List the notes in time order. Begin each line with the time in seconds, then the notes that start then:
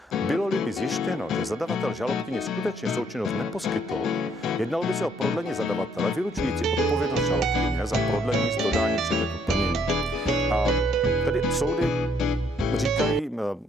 0.11 F#2 C#3 E3 A3 C#4 F#4
0.51 F#2 C#3 E3 A3 C#4 F#4
0.76 E3 A3 C#4 F#4
0.90 F#2 C#3 E3 A3 C#4 F#4
1.29 F#2 C#3 E3 A3 C#4 F#4
1.68 B2 F#3 A3 D#4 F#4
2.07 B2 F#3 A3 D#4 F#4
2.32 A3 D#4 F#4
2.46 B2 F#3 A3 D#4 F#4
2.85 B2 F#3 A3 D#4 F#4
3.25 F#2 C#3 E3 A3 C#4 F#4
3.64 F#2 C#3 E3 A3 C#4 F#4
3.89 E3 A3 C#4 F#4
4.04 F#2 C#3 E3 A3 C#4 F#4
4.43 F#2 C#3 E3 A3 C#4 F#4
4.82 B2 F#3 A3 D#4 F#4
5.21 B2 F#3 A3 D#4 F#4
5.46 A3 D#4 F#4
5.60 B2 F#3 A3 D#4 F#4
5.98 B2 F#3 A3 D#4 F#4
6.37 E2 E3 B3 D4 G#4
6.64 A4
6.77 E3 B3 D4 G#4
7.01 B3 D4 G#4
7.15 B1 E3 B3 D4 G#4 B4
7.42 F#5
7.54 E3 B3 D4 G#4
7.92 A1 C#3 E3 A3 C#4 G4 E5
8.32 C#3 E3 A3 C#4 G4 C#5
8.57 A3 C#4 G4 D5
8.71 E2 C#3 E3 A3 C#4 G4 E5
8.98 D5
9.10 C#3 E3 A3 C#4 G4 C#5
9.48 E1 E3 B3 D4 G#4 D5
9.75 E5
9.87 E3 B3 D4 G#4 D5
10.12 B3 D4 G#4
10.26 B1 E3 B3 D4 G#4 C#5
10.65 E3 B3 D4 G#4 B4
10.93 B4
11.03 E1 E3 B3 D4 G#4
11.43 E3 B3 D4 G#4
11.67 B3 D4 G#4
11.81 B1 E3 B3 D4 G#4
12.19 E3 B3 D4 G#4
12.59 A1 C#3 E3 A3 C#4 G4
12.85 C#5
12.97 C#3 E3 A3 C#4 G4 A4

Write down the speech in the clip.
bylo-li by zjištěno, že zadavatel žalobkyni skutečně součinnost neposkytl, jednalo by se o prodlení zadavatele, vylučující odpovědnost žalobkyně za prodlení s dodáním předmětu plnění. A tedy soudy říkají eh,